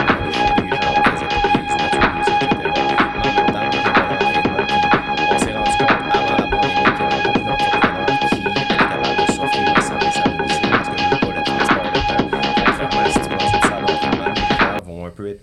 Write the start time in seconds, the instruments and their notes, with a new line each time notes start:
Already playing: string section G#5
0.09 acid bass C#2, kick, clap, closed hi-hat
0.23 acid bass E2
0.34 acid bass B1, open hi-hat
0.47 acid bass C#2, closed hi-hat
0.58 acid bass C#2, kick, closed hi-hat
0.71 acid bass C#3, cross-stick
0.82 acid bass C#2, open hi-hat
0.96 acid bass D#2, closed hi-hat
1.06 acid bass C#2, kick, cross-stick, clap, closed hi-hat
1.20 acid bass C#2
1.30 acid bass C#2, open hi-hat
1.44 acid bass C#2, cross-stick, open hi-hat
1.54 acid bass C#3, kick, closed hi-hat
1.68 acid bass C#2
1.79 acid bass D#2, open hi-hat
1.92 acid bass C#2, cross-stick, closed hi-hat
2.02 acid bass C#2, kick, clap, closed hi-hat
2.17 acid bass C#2
2.27 acid bass C#2, cross-stick, open hi-hat
2.41 acid bass C#3, closed hi-hat
2.51 acid bass C#2, kick, closed hi-hat
2.65 acid bass D#2, cross-stick
2.75 acid bass C#2, open hi-hat
2.89 acid bass C#2, closed hi-hat
2.99 acid bass C#2, kick, cross-stick, clap, closed hi-hat
3.13 acid bass C#2
3.24 acid bass C#3, open hi-hat
3.38 acid bass C#2, cross-stick, closed hi-hat
3.48 acid bass D#2, kick, closed hi-hat
3.62 acid bass C#2
3.72 acid bass C#2, open hi-hat
3.85 acid bass C#2, cross-stick, clap, closed hi-hat
3.96 acid bass C#2, kick, clap, closed hi-hat
4.10 acid bass C#3
4.21 acid bass C#2, cross-stick, open hi-hat
4.34 acid bass D#2, closed hi-hat
4.45 acid bass C#2, kick, closed hi-hat
4.58 acid bass C#2, cross-stick
4.69 acid bass C#2, open hi-hat
4.83 acid bass C#2, closed hi-hat
4.93 acid bass C#3, kick, cross-stick, clap, closed hi-hat
5.07 acid bass C#2
5.17 acid bass D#2, open hi-hat
5.31 acid bass C#2, cross-stick, open hi-hat
5.41 acid bass C#2, kick, closed hi-hat
5.55 acid bass C#2
5.66 acid bass C#2, open hi-hat
5.79 acid bass C#3, cross-stick, closed hi-hat
5.89 acid bass C#2, kick, clap, closed hi-hat
6.04 acid bass D#2
6.14 acid bass C#2, cross-stick, open hi-hat
6.28 acid bass C#2, closed hi-hat
6.38 acid bass C#2, kick, closed hi-hat
6.52 acid bass C#2, cross-stick
6.62 acid bass C#3, open hi-hat
6.76 acid bass C#2, open hi-hat
6.86 acid bass D#2, kick, cross-stick, clap, closed hi-hat
7.00 acid bass C#2
7.11 acid bass C#2, open hi-hat
7.25 acid bass C#2, cross-stick, closed hi-hat
7.35 acid bass C#2, kick, closed hi-hat
7.49 acid bass C#3
7.59 acid bass C#2, open hi-hat
7.73 acid bass B1, cross-stick, clap, closed hi-hat
7.83 acid bass C#2, kick, clap, closed hi-hat
7.97 acid bass C#2
8.08 acid bass C#3, cross-stick, open hi-hat
8.21 acid bass C#2, closed hi-hat
8.32 acid bass C#2, kick, closed hi-hat, shekere
8.46 acid bass C#2, cross-stick
8.56 acid bass C#3, snare, open hi-hat, shekere
8.69 acid bass C#2, snare, closed hi-hat, shekere
8.80 acid bass D#2, kick, cross-stick, clap, closed hi-hat, shekere
8.94 acid bass C#2
9.04 acid bass C#2, open hi-hat, shekere
9.18 acid bass C#2, cross-stick, open hi-hat, shekere
9.29 acid bass C#2, kick, closed hi-hat, shekere
9.42 acid bass C#3
9.52 acid bass C#2, open hi-hat, shekere
9.66 acid bass D#2, cross-stick, closed hi-hat, shekere
9.77 acid bass C#2, kick, clap, closed hi-hat, shekere
9.91 acid bass C#2
10.01 acid bass C#2, cross-stick, open hi-hat, shekere
10.15 acid bass C#2, closed hi-hat, shekere
10.25 acid bass C#3, kick, closed hi-hat, shekere
10.39 acid bass C#2, cross-stick
10.49 acid bass D#2, snare, open hi-hat, shekere
10.63 acid bass C#2, snare, closed hi-hat, shekere
10.73 kick, cross-stick, clap, closed hi-hat, shekere
10.88 acid bass C#2
10.98 acid bass C#2, open hi-hat, shekere
11.12 acid bass C#3, cross-stick, closed hi-hat, shekere
11.22 acid bass C#2, kick, closed hi-hat, shekere
11.36 acid bass D#2
11.46 acid bass C#2, open hi-hat, shekere
11.60 acid bass C#2, cross-stick, clap, closed hi-hat, shekere
11.70 acid bass C#2, kick, clap, closed hi-hat, shekere
11.84 acid bass C#2, snare
11.95 acid bass C#3, cross-stick, open hi-hat, shekere
12.08 acid bass C#2, closed hi-hat, shekere
12.18 acid bass D#2, kick, closed hi-hat, shekere
12.33 acid bass C#2, cross-stick
12.43 acid bass C#2, snare, open hi-hat, shekere
12.57 acid bass C#2, snare, closed hi-hat, shekere
12.67 acid bass C#2, kick, cross-stick, clap, closed hi-hat, shekere
12.81 acid bass C#3
12.91 acid bass C#2, open hi-hat, shekere
13.05 acid bass D#2, cross-stick, open hi-hat, shekere
13.15 acid bass C#2, kick, closed hi-hat, shekere
13.30 acid bass C#2
13.40 acid bass C#2, open hi-hat, shekere
13.53 acid bass C#2, cross-stick, closed hi-hat, shekere
13.64 acid bass C#3, kick, clap, closed hi-hat, shekere
13.78 acid bass C#2
13.87 acid bass D#2, cross-stick, open hi-hat, shekere
14.02 acid bass C#2, closed hi-hat, shekere
14.12 acid bass C#2, kick, closed hi-hat, shekere
14.26 acid bass C#2, cross-stick
14.36 acid bass C#2, snare, open hi-hat, shekere
14.50 acid bass C#3, snare, closed hi-hat, shekere
14.60 acid bass C#2, kick, cross-stick, clap, closed hi-hat, shekere
14.75 acid bass D#2